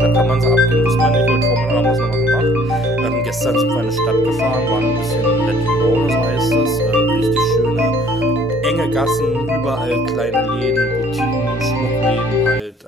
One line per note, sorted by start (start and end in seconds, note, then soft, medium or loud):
0.00 3.39 A#1 medium
0.00 0.19 D4 medium
0.00 0.13 C5 medium
0.14 0.33 G4 medium
0.14 0.33 C5 medium
0.14 0.21 G5 medium
0.29 0.42 C5 medium
0.29 0.35 D6 medium
0.43 0.61 G4 medium
0.43 0.61 C5 medium
0.57 0.76 G4 medium
0.57 0.63 G6 loud
0.71 0.90 D4 medium
0.71 0.90 A#4 medium
0.85 1.04 C4 loud
0.85 0.91 D6 medium
0.99 1.18 D5 loud
0.99 1.18 G5 loud
0.99 1.05 G5 loud
1.14 1.32 G4 medium
1.14 1.32 C5 medium
1.27 1.46 C4 loud
1.27 1.33 C6 medium
1.42 1.60 C5 medium
1.42 1.60 D5 loud
1.56 1.74 D5 medium
1.56 1.62 A#5 medium
1.70 1.88 D4 medium
1.70 1.83 C5 medium
1.84 2.03 G4 medium
1.84 2.03 C5 medium
1.84 1.90 G5 medium
1.98 2.12 C5 medium
1.98 2.04 D6 medium
2.13 2.31 G4 medium
2.13 2.31 C5 medium
2.27 2.45 G4 medium
2.27 2.33 G6 medium
2.41 2.59 D4 medium
2.41 2.59 A#4 medium
2.55 2.73 C4 medium
2.55 2.61 D6 medium
2.69 2.88 D5 medium
2.69 2.75 G5 medium
2.69 2.88 G5 medium
2.84 3.02 G4 medium
2.84 3.02 C5 medium
2.98 3.16 C4 medium
2.98 3.04 C6 medium
3.12 3.30 C5 medium
3.12 3.30 D5 medium
3.26 3.45 D5 medium
3.26 3.32 A#5 medium
3.41 3.53 D4 medium
3.41 3.53 C5 medium
3.54 10.18 A#1 medium
3.54 6.76 D4 medium
3.54 3.73 D4 medium
3.54 6.76 A4 medium
3.54 3.73 C5 medium
3.54 3.61 D6 medium
3.69 3.87 E4 medium
3.69 3.75 A#5 medium
3.83 4.01 A4 medium
3.83 3.96 A4 medium
3.97 4.15 A4 medium
3.97 4.03 C6 medium
4.11 4.29 E4 medium
4.11 4.29 A#4 medium
4.25 4.43 D4 medium
4.25 4.31 A#5 medium
4.39 4.58 C4 medium
4.39 4.58 E5 medium
4.39 4.45 E5 medium
4.53 4.72 A#4 medium
4.53 4.72 C5 medium
4.67 4.86 E4 medium
4.67 4.74 A5 medium
4.82 5.00 C4 medium
4.82 5.00 D5 medium
4.96 5.14 A4 medium
4.96 5.03 F5 medium
5.10 5.28 A#4 medium
5.10 5.23 C5 medium
5.24 5.42 D4 medium
5.24 5.43 C5 medium
5.24 5.31 D6 medium
5.38 5.57 E4 medium
5.38 5.45 A#5 medium
5.52 5.65 A4 medium
5.52 5.71 A4 medium
5.66 5.85 A4 medium
5.66 5.73 C6 medium
5.80 5.99 E4 medium
5.80 5.99 A#4 medium
5.95 6.13 D4 medium
5.95 6.01 A#5 medium
6.09 6.27 C4 loud
6.09 6.15 E5 medium
6.09 6.27 E5 medium
6.23 6.41 A#4 medium
6.23 6.42 C5 medium
6.37 6.56 E4 medium
6.37 6.43 A5 medium
6.51 6.70 C4 loud
6.51 6.70 D5 loud
6.65 6.84 A4 medium
6.65 6.71 F5 medium
6.80 6.98 A#4 medium
6.80 6.92 C5 medium
6.93 7.12 D4 loud
6.93 7.12 C5 loud
6.93 6.99 D6 medium
7.08 7.26 E4 medium
7.08 7.14 A#5 medium
7.22 7.41 A4 medium
7.22 7.35 A4 medium
7.36 7.55 A4 loud
7.36 7.42 C6 loud
7.51 7.69 A#4 medium
7.64 7.83 D4 medium
7.64 7.70 A#5 medium
7.78 7.97 C4 loud
7.78 7.97 E5 medium
7.78 7.85 E5 medium
7.93 8.11 A#4 medium
7.93 8.11 C5 medium
8.07 8.26 E4 medium
8.07 8.13 A5 medium
8.21 8.40 C4 medium
8.21 8.40 D5 medium
8.35 8.54 A4 medium
8.35 8.41 F5 medium
8.49 8.68 A#4 medium
8.49 8.62 C5 medium
8.63 8.82 D4 medium
8.63 8.82 C5 medium
8.63 8.70 D6 medium
8.78 8.96 E4 medium
8.78 8.84 A#5 medium
8.92 9.10 A4 medium
8.92 9.05 A4 medium
9.06 9.25 A4 medium
9.06 9.12 C6 medium
9.19 9.38 A#4 medium
9.34 9.53 D4 medium
9.34 9.40 A#5 medium
9.48 9.67 C4 medium
9.48 9.67 E5 medium
9.48 9.55 E5 medium
9.62 9.81 A#4 medium
9.62 9.81 C5 medium
9.76 9.95 E4 medium
9.76 9.82 A5 medium
9.91 10.10 C4 medium
9.91 10.09 D5 medium
10.05 10.24 A4 medium
10.05 10.11 F5 medium
10.18 10.38 A#4 medium
10.18 10.32 C5 medium
10.33 12.60 A#1 medium
10.33 12.60 D4 medium
10.33 10.52 D4 medium
10.33 12.60 G4 medium
10.33 10.52 C5 medium
10.33 10.39 G5 medium
10.48 10.66 G4 medium
10.48 10.54 D6 medium
10.62 10.80 G4 medium
10.62 10.75 C5 medium
10.76 10.94 C5 medium
10.76 10.82 G6 medium
10.91 11.09 A#4 medium
11.04 11.22 D4 medium
11.18 11.37 C4 medium
11.18 11.24 G5 medium
11.18 11.37 G5 medium
11.32 11.51 C5 medium
11.32 11.51 D5 medium
11.46 11.65 G4 medium
11.46 11.52 C6 medium
11.60 11.79 C4 medium
11.60 11.79 D5 medium
11.75 11.93 C5 medium
11.75 11.81 A#5 medium
11.89 12.02 C5 medium
11.89 12.07 D5 medium
12.03 12.22 D4 medium
12.03 12.22 C5 medium
12.03 12.09 G5 medium
12.17 12.36 G4 medium
12.17 12.23 D6 medium
12.31 12.50 G4 medium
12.31 12.45 C5 medium
12.45 12.60 C5 medium
12.45 12.51 G6 medium